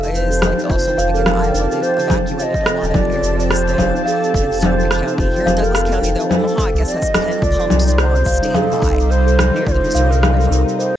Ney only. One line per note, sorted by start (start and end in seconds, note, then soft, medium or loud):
0.00 0.10 A4 loud
0.14 0.60 C5 loud
0.64 0.72 D5 medium
0.71 1.13 C5 loud
1.14 1.84 A#4 medium
1.83 2.14 C5 loud
2.39 2.85 D#5 loud
2.39 2.43 F5 medium
2.89 2.96 D#5 medium
2.94 3.38 D5 loud
3.39 3.44 D5 medium
3.49 4.02 C5 loud
4.06 4.58 A4 medium
4.62 5.14 C5 loud
5.18 5.64 C5 loud
5.62 6.04 A#4 medium
6.30 6.82 A4 loud
6.86 7.44 D#5 loud
7.43 7.86 D5 loud
7.87 8.00 D5 medium
7.99 8.56 C5 loud
8.55 9.12 A4 loud
9.10 9.66 C5 loud
9.67 9.73 D5 medium
9.72 10.13 C5 loud
10.11 10.52 A#4 medium
10.79 10.96 C5 loud